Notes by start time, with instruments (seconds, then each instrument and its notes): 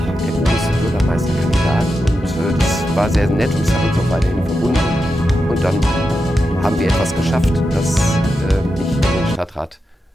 Already playing: tine electric piano E3 A3 B3 G#4, tonewheel organ A3 E4 G#4 B4
0.07 fingered electric bass F#2, muted conga
0.19 tine electric piano E3 A3 B3 G#4, open hi-hat
0.35 fingered electric bass C#2, closed hi-hat, high conga
0.46 string section E4 C#5 G#5, kick, snare, closed hi-hat, muted conga
0.61 fingered electric bass A1, muted conga
0.72 fingered electric bass E1, open hi-hat, low conga
0.88 fingered electric bass F1, closed hi-hat, high conga
1.00 fingered electric bass F#1, tine electric piano E3 A3 B3 F#4, kick, closed hi-hat
1.14 high conga
1.26 fingered electric bass F#1, open hi-hat
1.42 closed hi-hat
1.53 fingered electric bass A1, string section E4 C#5 G#5, kick, snare, closed hi-hat, muted conga
1.69 muted conga, high conga, low conga
1.80 fingered electric bass B1, open hi-hat, low conga
1.96 closed hi-hat
2.07 muted fingered electric bass stroke, kick, closed hi-hat, muted conga
2.23 fingered electric bass F#2
2.33 tine electric piano E3 G#3 B3 G#4, open hi-hat
2.42 tine electric piano A3
2.50 fingered electric bass F#1, closed hi-hat, high conga
2.60 fingered electric bass F#2, string section E4 C#5 G#5, kick, snare, closed hi-hat, muted conga
2.78 muted conga
2.87 fingered electric bass E2, open hi-hat, low conga
3.03 fingered electric bass F1, closed hi-hat, high conga
3.14 fingered electric bass F#1, tine electric piano D#3 B3 C#4 G#4, tonewheel organ B3 C#5, kick, closed hi-hat, muted conga
3.22 tine electric piano E3
3.30 high conga
3.41 fingered electric bass F#1, open hi-hat
3.56 closed hi-hat
3.67 fingered electric bass G#1, string section E4 C#5 G#5, kick, snare, closed hi-hat
3.84 high conga, low conga
3.95 fingered electric bass B1, open hi-hat, low conga
4.11 closed hi-hat
4.22 muted fingered electric bass stroke, kick, closed hi-hat
4.37 fingered electric bass F#2
4.48 tine electric piano E3 B3 C#4 G#4, open hi-hat
4.64 fingered electric bass E2, closed hi-hat, high conga
4.75 string section E4 C#5 G#5, kick, snare, closed hi-hat
4.91 fingered electric bass C#2
5.02 fingered electric bass E1, open hi-hat, low conga
5.18 fingered electric bass F1, closed hi-hat, high conga
5.29 fingered electric bass F#1, tine electric piano E3 B3 C#4 G#4, kick, closed hi-hat
5.45 high conga
5.56 fingered electric bass F#1, open hi-hat
5.71 closed hi-hat
5.82 fingered electric bass G#1, string section E4 C#5 G#5, kick, snare, closed hi-hat
5.99 muted conga, high conga, low conga
6.09 fingered electric bass B1, open hi-hat, low conga
6.25 closed hi-hat
6.37 muted fingered electric bass stroke, kick, closed hi-hat, muted conga
6.51 fingered electric bass F#2, muted conga
6.63 tine electric piano E3 B3 C#4 G#4, open hi-hat
6.78 fingered electric bass E2, closed hi-hat, high conga
6.90 fingered electric bass F#2, string section E4 C#5 G#5, kick, snare, closed hi-hat
7.07 muted conga
7.16 fingered electric bass E2, open hi-hat, low conga
7.32 fingered electric bass F1, closed hi-hat, high conga
7.43 fingered electric bass F#1, tine electric piano E3 A3 B3 G#4, tonewheel organ A3 G#4 B4, kick, closed hi-hat
7.58 muted conga, high conga
7.71 fingered electric bass F#1, open hi-hat
7.86 closed hi-hat
7.96 fingered electric bass A1, string section E4 C#5 G#5, kick, snare, closed hi-hat
8.12 high conga, low conga
8.23 fingered electric bass C#2, open hi-hat, low conga
8.40 closed hi-hat
8.50 kick, closed hi-hat
8.64 fingered electric bass F#2, muted conga
8.76 tine electric piano E3 A3 B3 C#4, open hi-hat
8.92 fingered electric bass C#2, closed hi-hat, high conga
9.02 string section E4 C#5 G#5, kick, snare, closed hi-hat
9.19 fingered electric bass A1, muted conga
9.29 fingered electric bass E1, open hi-hat, low conga